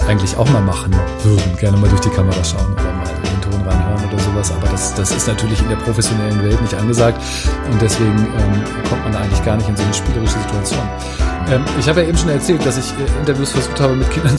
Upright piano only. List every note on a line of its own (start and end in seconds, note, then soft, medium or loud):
0.00 0.68 A2 medium
0.00 0.35 C4 medium
0.00 0.36 G4 medium
0.00 0.36 A4 medium
0.00 0.36 B4 medium
0.46 0.82 C4 medium
0.46 0.82 G4 medium
0.46 0.82 A4 medium
0.46 0.82 B4 medium
0.91 1.28 C4 medium
0.91 1.28 G4 medium
0.91 1.28 A4 medium
0.91 0.99 B4 medium
0.98 1.31 C5 medium
1.38 1.64 C5 medium
1.38 1.64 E5 medium
1.65 1.83 G4 medium
1.65 1.89 B4 medium
1.84 2.54 D3 medium
1.84 2.21 B3 medium
1.84 2.21 D4 medium
1.84 2.10 G4 medium
1.84 1.92 A4 medium
1.91 2.10 B4 medium
2.11 2.30 G4 medium
2.11 2.30 B4 medium
2.31 2.57 E5 medium
2.57 3.02 B4 soft
2.57 3.02 D5 medium
2.77 3.47 D3 medium
2.77 3.14 C4 medium
2.77 3.14 D4 medium
2.77 3.14 E4 medium
2.77 3.14 G4 medium
3.24 3.50 F#4 soft
3.24 3.50 A4 medium
3.51 3.70 E4 medium
3.51 3.96 G4 medium
3.70 4.40 E3 medium
3.70 4.07 G3 medium
3.70 4.07 D4 medium
3.70 4.07 E4 medium
3.70 4.08 F#4 medium
4.17 4.24 F#3 medium
4.17 4.54 D4 medium
4.17 4.54 E4 medium
4.17 4.54 A4 medium
4.23 4.57 G3 medium
4.65 5.01 G3 medium
4.65 5.01 D4 medium
4.65 5.01 E4 medium
4.65 5.01 F#4 medium
5.11 5.47 G3 medium
5.11 5.47 D4 medium
5.11 5.47 E4 medium
5.11 5.47 A4 medium
5.57 6.27 C3 medium
5.57 5.94 C4 medium
5.57 5.94 D4 medium
5.57 5.94 E4 medium
5.57 5.95 A4 medium
6.05 6.41 C4 medium
6.05 6.41 D4 medium
6.05 6.41 E4 medium
6.05 6.41 G4 medium
6.52 6.88 C4 medium
6.52 6.88 D4 medium
6.52 6.88 E4 medium
6.52 6.88 B4 medium
6.97 7.34 C4 medium
6.97 7.35 D4 medium
6.97 7.35 E4 medium
6.97 7.35 G4 medium
7.45 8.15 D3 medium
7.45 7.82 C4 medium
7.45 7.82 D4 medium
7.45 7.82 G4 medium
7.45 7.82 A4 medium
7.92 8.28 C4 medium
7.92 8.29 D4 medium
7.92 8.29 G4 medium
7.92 8.29 A4 medium
8.38 8.75 C4 medium
8.38 8.75 D4 medium
8.38 8.75 G4 medium
8.38 8.76 A4 medium
8.85 9.22 C4 medium
8.85 9.22 D4 medium
8.85 9.22 G4 medium
8.85 9.22 A4 medium
9.32 10.02 E3 medium
9.32 9.69 G3 medium
9.32 9.69 D4 medium
9.32 9.69 E4 medium
9.32 9.69 F#4 medium
9.79 10.16 D4 medium
9.79 10.16 E4 medium
9.79 10.16 G4 medium
9.79 10.16 A4 medium
10.26 10.62 G3 medium
10.26 10.63 D4 medium
10.26 10.63 E4 medium
10.26 10.33 F4 medium
10.32 10.66 F#4 medium
10.72 11.09 G3 medium
10.72 11.09 D4 medium
10.72 11.09 E4 medium
10.72 11.09 F#4 medium
11.19 11.89 D3 medium
11.19 11.56 C4 medium
11.19 11.56 D4 medium
11.19 11.56 E4 medium
11.19 11.26 F4 medium
11.25 11.59 F#4 medium
11.66 12.03 C4 medium
11.66 12.03 D4 medium
11.66 12.03 E4 medium
11.66 12.04 A4 medium
12.13 12.50 C4 medium
12.13 12.50 D4 medium
12.13 12.50 E4 medium
12.13 12.20 G4 medium
12.19 12.53 A4 medium
12.60 12.97 C4 medium
12.60 12.97 D4 medium
12.60 12.97 E4 medium
12.60 12.97 F#4 medium
13.07 13.77 G2 medium
13.07 13.44 A3 medium
13.07 13.44 B3 medium
13.07 13.44 F4 medium
13.07 13.44 G4 medium
13.54 13.91 A3 medium
13.54 13.91 B3 medium
13.54 13.91 F4 medium
13.54 13.91 A4 medium
14.01 14.37 A3 medium
14.01 14.37 B3 medium
14.01 14.37 F4 medium
14.01 14.08 G4 medium
14.08 14.37 A4 medium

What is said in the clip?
eigentlich auch mal machen würden. Gerne mal durch die Kamera schauen oder mal in den Ton reinhören oder sowas. Aber das, das ist natürlich in der professionellen Welt nicht angesagt. Und deswegen ähm, kommt man eigentlich gar nicht in so eine spielerische Situation. Mhm. Ähm, ich habe ja eben schon erzählt, dass ich äh, Interviews versucht habe, mit Kindern